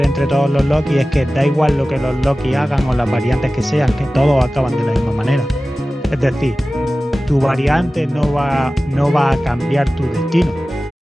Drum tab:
HH |xxxx-xxxxxxx-xox|xxxx-xxxxxxx-xox|xxxx-xxxxxxx-xox|xxxx-xxxxxxx-xox|
SD |----o-------o---|----o-------o-o-|----o-------o-o-|----o-------o-o-|
BD |o---oo--o---o---|o---oo--o---o---|o---o---o---o---|o---oo--o---o---|

HH |xxxx-xxxxxxx-xox|
SD |----o-------o-o-|
BD |o---oo--o---o---|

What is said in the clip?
entre todos los Loki, es que da igual lo que los Loki hagan o las variantes que sean, que todos acaban de la misma manera. Es decir, tu variante no va, no va a cambiar tu destino.